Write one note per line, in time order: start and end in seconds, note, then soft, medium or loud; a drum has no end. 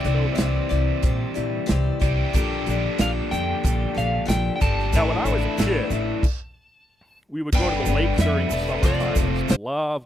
0.00 2.00 C3 medium
0.00 2.00 E3 loud
0.00 2.00 G3 medium
0.00 2.00 C4 loud
0.00 2.01 G4 loud
0.00 0.34 E5 medium
0.05 0.25 C2 medium
0.05 0.34 E4 soft
0.05 0.35 G4 soft
0.05 0.36 D5 medium
0.05 closed hi-hat medium
0.35 0.58 C2 medium
0.35 0.70 C4 medium
0.35 0.69 E4 medium
0.35 0.69 G4 medium
0.35 0.68 D5 medium
0.35 snare loud
0.35 closed hi-hat loud
0.69 0.91 C2 medium
0.69 1.02 E4 soft
0.69 1.03 G4 soft
0.69 1.03 D5 medium
0.69 closed hi-hat medium
1.03 1.23 A#2 medium
1.03 1.36 C4 medium
1.03 1.35 E4 medium
1.03 1.34 G4 medium
1.03 1.33 D5 medium
1.03 kick loud
1.03 closed hi-hat medium
1.34 1.57 A#2 medium
1.34 1.65 E4 soft
1.34 1.66 G4 soft
1.34 1.66 D5 medium
1.34 closed hi-hat medium
1.66 1.89 C2 medium
1.66 2.00 C4 medium
1.66 2.00 E4 medium
1.66 1.99 G4 medium
1.66 1.98 D5 medium
1.66 snare loud
1.66 closed hi-hat medium
2.00 2.21 C2 medium
2.00 2.33 C3 medium
2.00 2.33 G3 medium
2.00 2.33 C4 medium
2.00 2.34 E4 medium
2.00 2.33 G4 medium
2.00 2.33 D5 medium
2.00 kick medium
2.00 closed hi-hat medium
2.04 2.33 E3 medium
2.33 2.54 A#1 medium
2.33 2.67 A#2 medium
2.33 4.60 D3 medium
2.33 2.66 G3 medium
2.33 2.67 D4 medium
2.33 2.66 G4 loud
2.33 2.66 A4 medium
2.33 kick medium
2.33 closed hi-hat medium
2.33 shaker medium
2.66 2.86 A#1 medium
2.66 2.99 D4 medium
2.66 2.99 G4 medium
2.66 2.99 A4 medium
2.66 closed hi-hat medium
2.66 shaker medium
2.98 3.19 A#1 loud
2.98 3.32 A#2 medium
2.98 3.32 G3 medium
2.98 3.33 D4 medium
2.98 3.30 G4 medium
2.98 3.30 A4 medium
2.98 3.10 F5 medium
2.98 snare loud
2.98 closed hi-hat medium
2.98 shaker medium
3.31 3.52 F2 medium
3.31 3.63 D4 soft
3.31 3.64 G4 medium
3.31 3.64 A4 medium
3.31 3.97 G5 loud
3.31 closed hi-hat medium
3.31 shaker medium
3.64 3.84 A#1 medium
3.64 3.96 G3 medium
3.64 3.96 D4 medium
3.64 3.95 G4 medium
3.64 3.93 A4 medium
3.64 kick loud
3.64 closed hi-hat medium
3.64 shaker medium
3.95 4.16 A#1 medium
3.95 4.26 D4 soft
3.95 4.27 G4 soft
3.95 4.27 A4 medium
3.95 4.28 F5 medium
3.95 closed hi-hat medium
3.99 shaker medium
4.26 4.48 A#1 loud
4.26 4.60 A#2 medium
4.26 4.60 G3 medium
4.26 4.61 D4 medium
4.26 4.60 G4 medium
4.26 4.59 A4 medium
4.26 4.53 G5 loud
4.26 closed hi-hat loud
4.26 shaker medium
4.30 snare loud
4.56 4.61 G5 medium
4.60 4.93 G1 loud
4.60 4.93 A#2 medium
4.60 4.93 D3 medium
4.60 4.92 G3 medium
4.60 4.93 D4 medium
4.60 4.94 G4 soft
4.60 4.94 A4 medium
4.60 7.18 A5 medium
4.60 kick medium
4.60 closed hi-hat medium
4.60 shaker medium
4.79 snare soft
4.92 5.13 A1 loud
4.92 5.26 A2 medium
4.92 5.26 E3 medium
4.92 5.26 A3 medium
4.92 5.25 D4 medium
4.92 5.25 E4 medium
4.92 5.24 A4 medium
4.92 kick loud
4.92 closed hi-hat medium
4.92 shaker medium
5.25 5.45 A1 medium
5.25 5.58 A3 soft
5.25 5.58 D4 soft
5.25 5.58 E4 medium
5.25 5.59 A4 medium
5.25 closed hi-hat medium
5.25 shaker medium
5.58 5.79 A1 medium
5.58 5.91 A2 medium
5.58 5.91 E3 medium
5.58 5.91 A3 medium
5.58 5.91 D4 medium
5.58 5.90 E4 medium
5.58 5.89 A4 loud
5.58 snare loud
5.58 closed hi-hat medium
5.58 shaker medium
5.90 6.11 A1 medium
5.90 6.25 A3 soft
5.90 6.25 D4 medium
5.90 6.24 E4 medium
5.90 6.24 A4 medium
5.90 closed hi-hat medium
5.90 shaker medium
6.23 kick loud
6.23 crash medium
7.52 7.78 G1 loud
7.52 7.86 G3 medium
7.52 7.87 B3 medium
7.52 7.85 D4 medium
7.52 7.84 A4 medium
7.52 9.57 A4 medium
7.52 8.22 G5 loud
7.52 8.84 G5 medium
7.52 8.83 B5 medium
7.52 kick loud
7.52 crash loud
7.52 shaker medium
7.56 8.51 B4 medium
7.85 8.11 G1 medium
7.85 8.17 B3 soft
7.85 8.17 D4 medium
7.85 8.18 A4 medium
7.85 closed hi-hat medium
7.85 shaker loud
8.16 8.43 F2 loud
8.16 8.50 G3 medium
8.16 8.51 B3 soft
8.16 8.50 D4 medium
8.16 8.48 A4 medium
8.16 snare loud
8.16 closed hi-hat loud
8.16 shaker medium
8.21 8.81 E5 medium
8.49 8.76 E1 medium
8.49 8.83 B3 soft
8.49 8.83 D4 soft
8.49 8.82 A4 medium
8.49 8.83 B4 medium
8.49 closed hi-hat medium
8.49 shaker loud
8.54 8.83 G3 medium
8.67 closed hi-hat soft
8.67 shaker soft
8.83 9.08 F1 medium
8.83 9.16 F2 medium
8.83 9.16 D3 medium
8.83 9.15 F3 medium
8.83 9.15 A3 medium
8.83 9.14 C4 medium
8.83 9.57 F4 medium
8.83 9.14 A4 medium
8.83 9.32 D5 medium
8.83 9.57 F5 medium
8.83 9.57 D6 medium
8.83 kick loud
8.83 closed hi-hat medium
8.83 shaker medium
9.00 closed hi-hat soft
9.15 9.41 F1 medium
9.15 9.47 F3 soft
9.15 9.48 A3 soft
9.15 9.49 C4 soft
9.15 9.48 A4 soft
9.15 kick medium
9.15 closed hi-hat medium
9.15 shaker loud
9.32 9.46 C5 medium
9.48 9.57 F1 loud
9.48 9.57 F3 medium
9.48 9.57 A3 medium
9.48 9.57 C4 medium
9.48 9.57 A4 medium
9.48 9.57 C5 loud
9.48 snare loud
9.48 closed hi-hat loud
9.48 shaker medium